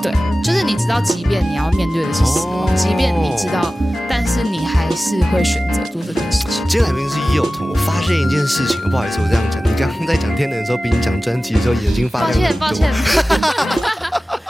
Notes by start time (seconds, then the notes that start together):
Already playing: G#3 C4 D4 A#5
0.00 G#3 C4 D4, closed hi-hat
0.12 D2 A#2 F3 G#3 D4 F4 C5 B5, kick, closed hi-hat
0.29 G#3 C4 D4 A#5, muted clean electric guitar stroke, closed hi-hat
0.44 A#2 G#5, muted clean electric guitar stroke, closed hi-hat
0.61 G#3 C4 D4 F4 C5 B5, closed hi-hat
0.76 A#2 A#5, muted clean electric guitar stroke, closed hi-hat
0.93 G#2 A#2 F3, muted clean electric guitar stroke, closed hi-hat
1.07 A#2 F3, muted clean electric guitar stroke, snare
1.24 A#2 G#3 D4 F4 D5, kick
1.39 G#3 C4 D4 G#5, muted clean electric guitar stroke, kick, open hi-hat
1.56 B1, muted clean electric guitar stroke, snare, closed hi-hat
1.72 A#1 G#3 C4 D4 C6, kick, closed hi-hat
1.90 snare, closed hi-hat
2.03 A#2 F3 A#3 D4 G#4 C5, closed hi-hat
2.20 D2 G#3 C4 D4, kick, closed hi-hat
2.35 A#2 F3, muted clean electric guitar stroke, snare, closed hi-hat
2.52 G#3 C4 D4, muted clean electric guitar stroke, closed hi-hat
2.66 F2 A#3 C4 D4 G#4 C5 A#5, kick, closed hi-hat
2.84 A#3 D4 G#4 D5 G#5, closed hi-hat
2.99 D2, muted clean electric guitar stroke, closed hi-hat
3.15 G#3 C4 D4, muted clean electric guitar stroke, closed hi-hat
3.31 closed hi-hat
3.47 A#2 F3 A#3 D4 G#4 C5, closed hi-hat
3.62 D2, muted clean electric guitar stroke, snare, closed hi-hat
3.79 D2 G#3 C4 D4
3.93 A#3 D4 G#4 C5 F5, closed hi-hat
4.11 B1 A#2 F3, muted clean electric guitar stroke, closed hi-hat
4.25 A#1 A#2 F3 A#3 D4 G#4 C5 A#5, closed hi-hat
4.42 muted clean electric guitar stroke, snare, closed hi-hat
4.57 C4 D4, muted clean electric guitar stroke, closed hi-hat
4.74 D2 A#3 D4 G#4 D5, kick, closed hi-hat
4.90 snare, closed hi-hat
5.06 G#3 C4 D4, muted clean electric guitar stroke
5.21 D2 A#2 F3 A#3 D4 G#4 C5 G#5, kick, closed hi-hat
5.37 G#3 C4 D4 F5, muted clean electric guitar stroke, closed hi-hat
5.52 C2, muted clean electric guitar stroke, closed hi-hat
5.69 G#3 A#3 C4 D4 G#4 C5, closed hi-hat
5.84 muted clean electric guitar stroke, closed hi-hat
6.01 A#2 F3, muted clean electric guitar stroke, closed hi-hat
6.15 C2 A#2 F3 A#3 D4 G#4 C5 G#5, snare, closed hi-hat
6.33 C2, muted clean electric guitar stroke, kick
6.47 G#3 A#3 C4 D4 G#4 C5 A#5, closed hi-hat
6.65 E2 C4 D4, closed hi-hat
6.79 D#2 G3 C#4 F4 C#6, kick, closed hi-hat
6.98 snare
7.11 D#3 A#3 F4 G4 C#5, closed hi-hat
7.28 F2 G3 C#4 F4, kick, closed hi-hat
7.43 D#3, muted clean electric guitar stroke, snare, closed hi-hat
7.59 G3 C#4 F4, muted clean electric guitar stroke
7.74 G2 A#3 C#4 F4 G4 C#5 C#6, kick, closed hi-hat
7.91 A#3 F4 G4 D#5, closed hi-hat
8.06 F2 F6, closed hi-hat
8.23 G3 C#4 F4, muted clean electric guitar stroke, closed hi-hat
8.38 closed hi-hat
8.55 D#3 A#3 F4 G4 C#5, closed hi-hat
8.70 F2, muted clean electric guitar stroke, snare, closed hi-hat
8.86 F2 G3 C#4 F4
9.01 A#3 F4 G4 C#5 G5, closed hi-hat
9.18 E2 D#3, muted clean electric guitar stroke, snare, closed hi-hat
9.33 D#2 A#3 F4 G4 C#5, kick, snare, crash
9.65 D#2 A#3 C#4 F4 G4 D#5, kick, snare
9.82 A#5
10.13 D#2 G3 A#3 C#4 F4 G4 C#5, kick, snare
10.29 F5
10.91 D#2 G3 A#3 C#4 F4 G4 C#5, kick, snare
11.54 D#2 G3 A#3 C#4 F4 G4 C#5, kick, snare, crash
11.87 F1 G3 A3 D#4, kick, crash
12.04 closed hi-hat
12.18 F3 A3 D#4 G4 C5, closed hi-hat
12.35 A1 G3 A3 D#4, kick, closed hi-hat
12.50 muted clean electric guitar stroke, snare
12.66 G3 A3 D#4, muted clean electric guitar stroke
12.81 C2 A3 D#4 G4 C5, kick, closed hi-hat
12.98 A3 D#4 G4 D5, closed hi-hat
13.13 A1, muted clean electric guitar stroke, closed hi-hat
13.30 G3 A3 D#4, muted clean electric guitar stroke
13.45 closed hi-hat
13.61 F3 A3 D#4 G4 C5, closed hi-hat
13.76 A1, muted clean electric guitar stroke, snare